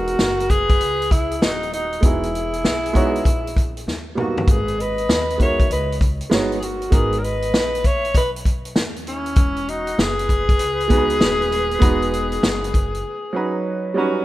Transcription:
Already playing: E1 G#3 B3 D#4 F#4 A#4
0.07 closed hi-hat
0.19 F#1, snare
0.40 closed hi-hat
0.49 G#4 B4, kick, closed hi-hat
0.70 kick, closed hi-hat
0.81 C#2, closed hi-hat
1.02 closed hi-hat
1.11 E4 G#4, kick, closed hi-hat
1.31 closed hi-hat
1.41 D#1 D#4 F#4, snare
1.63 closed hi-hat
1.73 D#4 F#4, closed hi-hat
1.93 closed hi-hat
2.01 E1 G#3 B3 D#4 F#4 G#4, kick, closed hi-hat
2.05 E4
2.23 closed hi-hat
2.35 closed hi-hat
2.53 closed hi-hat
2.65 B1, snare
2.86 closed hi-hat
2.93 G#3 B3 D#4 F#4 C#5, kick, closed hi-hat
3.16 closed hi-hat
3.25 A#1, kick, closed hi-hat
3.47 closed hi-hat
3.57 kick, closed hi-hat
3.77 closed hi-hat
3.87 D#2, snare
4.15 G3 A#3 B3 D#4 F#4 A4, mid tom
4.19 F#4
4.38 floor tom
4.48 G#1 G#4 B4, kick, closed hi-hat
4.68 closed hi-hat
4.79 B4 D#5, closed hi-hat
4.98 closed hi-hat
5.08 D#2, snare
5.30 closed hi-hat
5.38 G#3 B3 D#4 F#4 A#4 E5, kick, closed hi-hat
5.42 C#5
5.60 kick, closed hi-hat
5.70 C#2 B4 D#5, closed hi-hat
5.92 closed hi-hat
6.01 kick, closed hi-hat
6.21 muted upright bass stroke, closed hi-hat
6.30 G1 G#3 B3 D#4 F#4 C#5, snare
6.52 closed hi-hat
6.56 G#4 B4
6.62 F#4 A#4, closed hi-hat
6.82 closed hi-hat
6.90 G#1 G#3 B3 D#4 F#4 G#4 A#4 B4, kick, closed hi-hat
7.13 closed hi-hat
7.19 A#4 C#5 D#5
7.24 B4, closed hi-hat
7.42 closed hi-hat
7.53 A#1, snare
7.75 closed hi-hat
7.84 C#5 E5, kick, closed hi-hat
8.05 closed hi-hat
8.15 B1 B4 D#5, kick, closed hi-hat
8.36 closed hi-hat
8.45 kick, closed hi-hat
8.65 closed hi-hat
8.76 D#2, snare
8.96 closed hi-hat
9.07 C#4 E4, closed hi-hat
9.26 closed hi-hat
9.36 E1, kick, closed hi-hat
9.56 closed hi-hat
9.68 D#4 F#4, closed hi-hat
9.87 closed hi-hat
9.98 F#1 G#4 B4, snare
10.19 closed hi-hat
10.29 kick, closed hi-hat
10.49 kick, closed hi-hat
10.59 C#2, closed hi-hat
10.80 closed hi-hat
10.88 G#3 B3 D#4 F#4 G#4, kick, closed hi-hat
10.98 B4
11.10 closed hi-hat
11.20 D#1, snare
11.42 closed hi-hat
11.52 closed hi-hat
11.71 closed hi-hat
11.79 E1 G#3 B3 D#4 F#4 B4, kick, closed hi-hat
12.02 closed hi-hat
12.14 closed hi-hat
12.32 closed hi-hat
12.43 F#1, snare
12.64 closed hi-hat
12.74 kick, closed hi-hat
12.95 closed hi-hat
13.33 F#3 C#4 D#4 F#4 B4
13.94 G3 C#4 D#4 F#4 B4

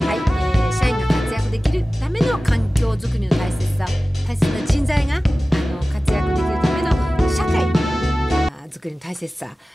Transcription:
Already playing: D2 E4
0.00 closed hi-hat
0.14 snare
0.27 D2 F#4, kick, closed hi-hat
0.40 closed hi-hat
0.54 A1, kick, closed hi-hat
0.82 B1 A4, kick, closed hi-hat
1.10 snare, closed hi-hat
1.37 G#1, closed hi-hat
1.65 A1, kick, closed hi-hat
1.93 closed hi-hat
2.21 snare, closed hi-hat
2.48 G1, kick, closed hi-hat
2.76 A1, kick, closed hi-hat
3.04 B1, closed hi-hat
3.31 A1, snare, closed hi-hat
3.59 G1, closed hi-hat
3.87 F#1, closed hi-hat
4.15 closed hi-hat
4.42 snare, closed hi-hat
4.57 snare
4.70 F#1, kick, closed hi-hat
4.97 C#2, kick, closed hi-hat
5.25 C#2, kick, closed hi-hat
5.39 closed hi-hat
5.52 snare, closed hi-hat
5.81 C#2, closed hi-hat
6.07 D2 D3 A3 B3 E4 F#4, kick, closed hi-hat
6.35 B3 E4, closed hi-hat
6.63 F#4, snare, closed hi-hat
6.90 C#2 B3, kick, closed hi-hat
7.18 D2 A3 B3 E4 F#4, kick, closed hi-hat
7.48 E2 E4, closed hi-hat
7.60 F#4
7.74 D2 A3 A4, snare, closed hi-hat
8.01 C#2 B3, closed hi-hat
8.29 D2 D3 A3 B3 E4 F#4 F#5, closed hi-hat

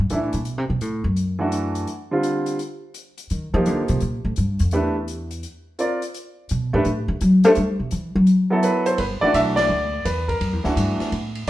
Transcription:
0.00 G2
0.10 A2 E3 A3 D4 E4, closed hi-hat
0.33 A#2, closed hi-hat
0.45 B2, closed hi-hat
0.58 C3
0.70 B2
0.81 A2, closed hi-hat
1.04 F#2
1.16 closed hi-hat
1.39 E3 A3 D4 F#4
1.52 closed hi-hat
1.75 closed hi-hat
1.87 closed hi-hat
2.11 D3 G3 C4 F4
2.23 closed hi-hat
2.46 closed hi-hat
2.59 closed hi-hat
2.94 closed hi-hat
3.18 closed hi-hat
3.30 D#3, closed hi-hat
3.54 F3 A#3 D#4 G4
3.66 D3, closed hi-hat
3.88 C3, closed hi-hat
4.00 A#2, closed hi-hat
4.25 A2
4.36 G2, closed hi-hat
4.59 F2, closed hi-hat
4.71 E2 A3 D4 G4 B4, closed hi-hat
5.08 closed hi-hat
5.31 closed hi-hat
5.43 closed hi-hat
5.79 C4 F4 A#4 D5, closed hi-hat
6.02 closed hi-hat
6.14 closed hi-hat
6.49 B2, closed hi-hat
6.73 G#2 A3 D4 G4 B4
6.85 A2, closed hi-hat
7.08 D3
7.21 F#3, closed hi-hat
7.44 A3 D4 G4 C5, closed hi-hat
7.55 G3, closed hi-hat
7.80 B2
7.91 E3, closed hi-hat
8.15 F#3
8.27 closed hi-hat
8.50 F#3 B3 E4 A4
8.63 B4, closed hi-hat
8.86 C5, closed hi-hat
8.98 G1 B4, kick, ride
9.21 E3 A3 D4 F#4 D5, muted upright bass stroke
9.34 B1 E5, kick, hi-hat pedal, ride
9.56 D5, snare, ride
9.69 D2
10.05 E2 B4, kick, hi-hat pedal, ride
10.28 A#4, kick, ride
10.41 F#2, kick, ride
10.53 E2
10.64 D2 E3 A3 D4 F#4, snare
10.76 G2, kick, hi-hat pedal, ride
11.00 muted upright bass stroke, snare, ride
11.12 A2, kick, ride
11.35 ride

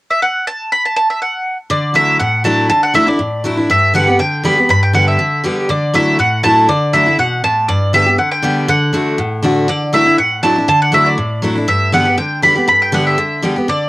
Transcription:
0.10 E5
0.22 F#5
0.47 A5
0.72 B5
0.85 A5
0.96 A5
1.10 E5
1.22 F#5
1.70 D3 D5
1.94 F#3 A3 D4 E4 E5
2.19 A2 F#5
2.44 F#3 A3 D4 E4 A5
2.70 D3 A5
2.83 F#5
2.94 F#3 A3 D4 E4 E5
3.07 D4 E4 D5
3.19 A2
3.44 F#3 A3 D4 E4
3.57 D4 E4
3.70 G2 E5
3.94 D3 G3 B3 G4 F#5
4.07 B3 G4
4.19 D3 G5
4.44 D3 G3 B3 G4 B5
4.57 B3 G4
4.69 G2 B5
4.83 G5
4.94 D3 G3 B3 G4 F#5
5.08 E5
5.19 D3
5.44 D3 G3 B3 G4
5.69 D3 D5
5.94 F#3 A3 D4 E4 E5
6.19 A2 F#5
6.43 F#3 A3 D4 E4 A5
6.69 D3 D5
6.93 F#3 A3 D4 E4 E5
7.06 D4 E4
7.19 B2 F#5
7.44 A2 A5
7.68 G2 D5
7.93 D3 G3 B3 G4 E5
8.06 B3 G4
8.18 D3 F#5
8.32 G5
8.43 D3 G3 B3 G4
8.68 D3 F#5
8.93 D3 A3 D4 F#4
9.18 A2
9.42 D3 A3 D4 F#4
9.68 D3 D5
9.92 F#3 A3 D4 E4 E5
10.06 D4 E4
10.18 A2 F#5
10.43 F#3 A3 D4 E4 A5
10.56 D4 E4
10.68 D3 A5
10.82 F#5
10.92 F#3 A3 D4 E4 E5
11.06 D5
11.18 A2
11.42 F#3 A3 D4 E4
11.55 D4 E4
11.68 G2 E5
11.92 D3 G3 B3 G4 F#5
12.05 B3 G4
12.17 D3 G5
12.42 D3 G3 B3 G4 B5
12.56 B3 G4
12.68 G2 B5
12.82 G5
12.92 D3 G3 B3 G4 F#5
13.07 E5
13.18 D3
13.42 D3 G3 B3 G4
13.56 B3 G4
13.68 D3 D5

